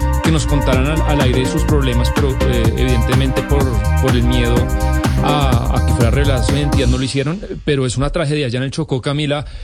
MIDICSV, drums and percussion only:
0, 0, Header, 1, 2, 480
1, 0, Start_track
1, 0, Key_signature, -3, "minor"
1, 0, Tempo, 480000
1, 726, Time_signature, 4, 2, 24, 8
1, 9263, End_track
2, 0, Start_track
2, 0, Title_t, "Drums"
2, 4, Note_on_c, 9, 42, 45
2, 4, Note_on_c, 9, 82, 44
2, 104, Note_off_c, 9, 42, 0
2, 104, Note_off_c, 9, 82, 0
2, 133, Note_on_c, 9, 82, 74
2, 233, Note_off_c, 9, 82, 0
2, 246, Note_on_c, 9, 39, 104
2, 246, Note_on_c, 9, 42, 76
2, 246, Note_on_c, 9, 82, 73
2, 248, Note_on_c, 9, 36, 109
2, 253, Note_on_c, 9, 38, 83
2, 346, Note_off_c, 9, 39, 0
2, 346, Note_off_c, 9, 42, 0
2, 346, Note_off_c, 9, 82, 0
2, 348, Note_off_c, 9, 36, 0
2, 353, Note_off_c, 9, 38, 0
2, 372, Note_on_c, 9, 82, 51
2, 472, Note_off_c, 9, 82, 0
2, 488, Note_on_c, 9, 42, 51
2, 488, Note_on_c, 9, 82, 49
2, 588, Note_off_c, 9, 42, 0
2, 588, Note_off_c, 9, 82, 0
2, 612, Note_on_c, 9, 82, 74
2, 712, Note_off_c, 9, 82, 0
2, 727, Note_on_c, 9, 36, 117
2, 727, Note_on_c, 9, 42, 70
2, 727, Note_on_c, 9, 82, 72
2, 827, Note_off_c, 9, 36, 0
2, 827, Note_off_c, 9, 42, 0
2, 827, Note_off_c, 9, 82, 0
2, 853, Note_on_c, 9, 82, 67
2, 953, Note_off_c, 9, 82, 0
2, 965, Note_on_c, 9, 42, 56
2, 965, Note_on_c, 9, 82, 57
2, 1065, Note_off_c, 9, 42, 0
2, 1065, Note_off_c, 9, 82, 0
2, 1092, Note_on_c, 9, 82, 68
2, 1192, Note_off_c, 9, 82, 0
2, 1204, Note_on_c, 9, 42, 74
2, 1204, Note_on_c, 9, 82, 77
2, 1207, Note_on_c, 9, 36, 115
2, 1208, Note_on_c, 9, 39, 116
2, 1215, Note_on_c, 9, 38, 102
2, 1304, Note_off_c, 9, 42, 0
2, 1304, Note_off_c, 9, 82, 0
2, 1307, Note_off_c, 9, 36, 0
2, 1308, Note_off_c, 9, 39, 0
2, 1315, Note_off_c, 9, 38, 0
2, 1336, Note_on_c, 9, 82, 53
2, 1436, Note_off_c, 9, 82, 0
2, 1450, Note_on_c, 9, 42, 60
2, 1450, Note_on_c, 9, 82, 58
2, 1550, Note_off_c, 9, 42, 0
2, 1550, Note_off_c, 9, 82, 0
2, 1574, Note_on_c, 9, 82, 81
2, 1674, Note_off_c, 9, 82, 0
2, 1685, Note_on_c, 9, 36, 111
2, 1686, Note_on_c, 9, 42, 74
2, 1686, Note_on_c, 9, 82, 73
2, 1785, Note_off_c, 9, 36, 0
2, 1787, Note_off_c, 9, 42, 0
2, 1787, Note_off_c, 9, 82, 0
2, 1814, Note_on_c, 9, 82, 55
2, 1914, Note_off_c, 9, 82, 0
2, 1925, Note_on_c, 9, 42, 47
2, 1925, Note_on_c, 9, 82, 45
2, 2025, Note_off_c, 9, 42, 0
2, 2025, Note_off_c, 9, 82, 0
2, 2053, Note_on_c, 9, 82, 78
2, 2153, Note_off_c, 9, 82, 0
2, 2167, Note_on_c, 9, 39, 105
2, 2167, Note_on_c, 9, 42, 74
2, 2167, Note_on_c, 9, 82, 77
2, 2169, Note_on_c, 9, 36, 106
2, 2174, Note_on_c, 9, 38, 83
2, 2267, Note_off_c, 9, 39, 0
2, 2267, Note_off_c, 9, 42, 0
2, 2267, Note_off_c, 9, 82, 0
2, 2269, Note_off_c, 9, 36, 0
2, 2274, Note_off_c, 9, 38, 0
2, 2295, Note_on_c, 9, 82, 52
2, 2395, Note_off_c, 9, 82, 0
2, 2408, Note_on_c, 9, 42, 51
2, 2408, Note_on_c, 9, 82, 47
2, 2508, Note_off_c, 9, 42, 0
2, 2508, Note_off_c, 9, 82, 0
2, 2532, Note_on_c, 9, 82, 75
2, 2632, Note_off_c, 9, 82, 0
2, 2644, Note_on_c, 9, 42, 72
2, 2644, Note_on_c, 9, 82, 73
2, 2646, Note_on_c, 9, 36, 122
2, 2648, Note_on_c, 9, 54, 36
2, 2744, Note_off_c, 9, 42, 0
2, 2744, Note_off_c, 9, 82, 0
2, 2746, Note_off_c, 9, 36, 0
2, 2748, Note_off_c, 9, 54, 0
2, 2773, Note_on_c, 9, 82, 63
2, 2873, Note_off_c, 9, 82, 0
2, 2883, Note_on_c, 9, 42, 57
2, 2883, Note_on_c, 9, 82, 57
2, 2888, Note_on_c, 9, 54, 51
2, 2983, Note_off_c, 9, 42, 0
2, 2983, Note_off_c, 9, 82, 0
2, 2988, Note_off_c, 9, 54, 0
2, 3013, Note_on_c, 9, 82, 68
2, 3113, Note_off_c, 9, 82, 0
2, 3123, Note_on_c, 9, 42, 78
2, 3123, Note_on_c, 9, 82, 78
2, 3126, Note_on_c, 9, 54, 93
2, 3127, Note_on_c, 9, 36, 116
2, 3127, Note_on_c, 9, 39, 127
2, 3134, Note_on_c, 9, 38, 98
2, 3223, Note_off_c, 9, 42, 0
2, 3223, Note_off_c, 9, 82, 0
2, 3226, Note_off_c, 9, 54, 0
2, 3227, Note_off_c, 9, 36, 0
2, 3227, Note_off_c, 9, 39, 0
2, 3234, Note_off_c, 9, 38, 0
2, 3254, Note_on_c, 9, 82, 54
2, 3354, Note_off_c, 9, 82, 0
2, 3366, Note_on_c, 9, 54, 47
2, 3367, Note_on_c, 9, 42, 62
2, 3367, Note_on_c, 9, 82, 59
2, 3466, Note_off_c, 9, 54, 0
2, 3467, Note_off_c, 9, 42, 0
2, 3467, Note_off_c, 9, 82, 0
2, 3493, Note_on_c, 9, 82, 79
2, 3593, Note_off_c, 9, 82, 0
2, 3604, Note_on_c, 9, 36, 107
2, 3605, Note_on_c, 9, 42, 74
2, 3605, Note_on_c, 9, 82, 75
2, 3606, Note_on_c, 9, 54, 49
2, 3704, Note_off_c, 9, 36, 0
2, 3705, Note_off_c, 9, 42, 0
2, 3705, Note_off_c, 9, 82, 0
2, 3706, Note_off_c, 9, 54, 0
2, 3733, Note_on_c, 9, 82, 57
2, 3833, Note_off_c, 9, 82, 0
2, 3844, Note_on_c, 9, 42, 47
2, 3844, Note_on_c, 9, 82, 46
2, 3846, Note_on_c, 9, 54, 53
2, 3944, Note_off_c, 9, 42, 0
2, 3944, Note_off_c, 9, 82, 0
2, 3946, Note_off_c, 9, 54, 0
2, 3972, Note_on_c, 9, 82, 78
2, 4072, Note_off_c, 9, 82, 0
2, 4084, Note_on_c, 9, 39, 103
2, 4084, Note_on_c, 9, 42, 78
2, 4084, Note_on_c, 9, 82, 79
2, 4085, Note_on_c, 9, 54, 79
2, 4088, Note_on_c, 9, 36, 105
2, 4092, Note_on_c, 9, 38, 84
2, 4184, Note_off_c, 9, 39, 0
2, 4184, Note_off_c, 9, 42, 0
2, 4184, Note_off_c, 9, 82, 0
2, 4185, Note_off_c, 9, 54, 0
2, 4188, Note_off_c, 9, 36, 0
2, 4191, Note_off_c, 9, 38, 0
2, 4213, Note_on_c, 9, 82, 55
2, 4313, Note_off_c, 9, 82, 0
2, 4324, Note_on_c, 9, 54, 29
2, 4326, Note_on_c, 9, 42, 48
2, 4326, Note_on_c, 9, 82, 51
2, 4424, Note_off_c, 9, 54, 0
2, 4426, Note_off_c, 9, 42, 0
2, 4426, Note_off_c, 9, 82, 0
2, 4450, Note_on_c, 9, 82, 73
2, 4550, Note_off_c, 9, 82, 0
2, 4565, Note_on_c, 9, 42, 74
2, 4565, Note_on_c, 9, 54, 36
2, 4565, Note_on_c, 9, 82, 75
2, 4566, Note_on_c, 9, 36, 119
2, 4665, Note_off_c, 9, 42, 0
2, 4665, Note_off_c, 9, 54, 0
2, 4665, Note_off_c, 9, 82, 0
2, 4666, Note_off_c, 9, 36, 0
2, 4693, Note_on_c, 9, 82, 64
2, 4793, Note_off_c, 9, 82, 0
2, 4803, Note_on_c, 9, 42, 59
2, 4803, Note_on_c, 9, 82, 58
2, 4804, Note_on_c, 9, 54, 52
2, 4903, Note_off_c, 9, 42, 0
2, 4903, Note_off_c, 9, 82, 0
2, 4904, Note_off_c, 9, 54, 0
2, 4931, Note_on_c, 9, 82, 69
2, 5031, Note_off_c, 9, 82, 0
2, 5041, Note_on_c, 9, 42, 76
2, 5041, Note_on_c, 9, 82, 77
2, 5044, Note_on_c, 9, 39, 127
2, 5045, Note_on_c, 9, 54, 91
2, 5046, Note_on_c, 9, 36, 113
2, 5052, Note_on_c, 9, 38, 103
2, 5141, Note_off_c, 9, 42, 0
2, 5141, Note_off_c, 9, 82, 0
2, 5144, Note_off_c, 9, 39, 0
2, 5145, Note_off_c, 9, 54, 0
2, 5146, Note_off_c, 9, 36, 0
2, 5151, Note_off_c, 9, 38, 0
2, 5173, Note_on_c, 9, 82, 55
2, 5273, Note_off_c, 9, 82, 0
2, 5284, Note_on_c, 9, 54, 47
2, 5285, Note_on_c, 9, 42, 59
2, 5285, Note_on_c, 9, 82, 59
2, 5384, Note_off_c, 9, 54, 0
2, 5385, Note_off_c, 9, 42, 0
2, 5385, Note_off_c, 9, 82, 0
2, 5409, Note_on_c, 9, 82, 84
2, 5509, Note_off_c, 9, 82, 0
2, 5523, Note_on_c, 9, 36, 113
2, 5523, Note_on_c, 9, 42, 77
2, 5523, Note_on_c, 9, 48, 59
2, 5523, Note_on_c, 9, 82, 78
2, 5525, Note_on_c, 9, 54, 50
2, 5623, Note_off_c, 9, 36, 0
2, 5623, Note_off_c, 9, 42, 0
2, 5623, Note_off_c, 9, 48, 0
2, 5623, Note_off_c, 9, 82, 0
2, 5625, Note_off_c, 9, 54, 0
2, 5651, Note_on_c, 9, 48, 55
2, 5651, Note_on_c, 9, 82, 59
2, 5751, Note_off_c, 9, 48, 0
2, 5751, Note_off_c, 9, 82, 0
2, 5763, Note_on_c, 9, 54, 53
2, 5764, Note_on_c, 9, 42, 48
2, 5764, Note_on_c, 9, 82, 45
2, 5766, Note_on_c, 9, 47, 73
2, 5863, Note_off_c, 9, 54, 0
2, 5864, Note_off_c, 9, 42, 0
2, 5864, Note_off_c, 9, 82, 0
2, 5866, Note_off_c, 9, 47, 0
2, 5892, Note_on_c, 9, 47, 72
2, 5892, Note_on_c, 9, 82, 75
2, 5992, Note_off_c, 9, 47, 0
2, 5992, Note_off_c, 9, 82, 0
2, 6004, Note_on_c, 9, 54, 83
2, 6005, Note_on_c, 9, 42, 80
2, 6005, Note_on_c, 9, 82, 78
2, 6008, Note_on_c, 9, 36, 113
2, 6104, Note_off_c, 9, 54, 0
2, 6105, Note_off_c, 9, 42, 0
2, 6105, Note_off_c, 9, 82, 0
2, 6108, Note_off_c, 9, 36, 0
2, 6130, Note_on_c, 9, 82, 53
2, 6131, Note_on_c, 9, 45, 78
2, 6230, Note_off_c, 9, 82, 0
2, 6231, Note_off_c, 9, 45, 0
2, 6243, Note_on_c, 9, 54, 30
2, 6244, Note_on_c, 9, 43, 102
2, 6245, Note_on_c, 9, 42, 50
2, 6245, Note_on_c, 9, 82, 48
2, 6343, Note_off_c, 9, 54, 0
2, 6344, Note_off_c, 9, 43, 0
2, 6345, Note_off_c, 9, 42, 0
2, 6345, Note_off_c, 9, 82, 0
2, 6371, Note_on_c, 9, 82, 71
2, 6373, Note_on_c, 9, 43, 92
2, 6471, Note_off_c, 9, 82, 0
2, 6473, Note_off_c, 9, 43, 0
2, 6482, Note_on_c, 9, 54, 79
2, 6486, Note_on_c, 9, 36, 109
2, 6486, Note_on_c, 9, 38, 84
2, 6582, Note_off_c, 9, 54, 0
2, 6586, Note_off_c, 9, 36, 0
2, 6586, Note_off_c, 9, 38, 0
2, 6722, Note_on_c, 9, 54, 84
2, 6726, Note_on_c, 9, 36, 106
2, 6727, Note_on_c, 9, 49, 87
2, 6822, Note_off_c, 9, 54, 0
2, 6826, Note_off_c, 9, 36, 0
2, 6827, Note_off_c, 9, 49, 0
2, 9263, End_track
0, 0, End_of_file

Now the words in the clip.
que nos contaran al, aire sus problemas, pero eh, evidentemente por el miedo a, a que fuera revelada su identidad no lo hicieron, pero es una tragedia. Allá en el Chocó, Camila,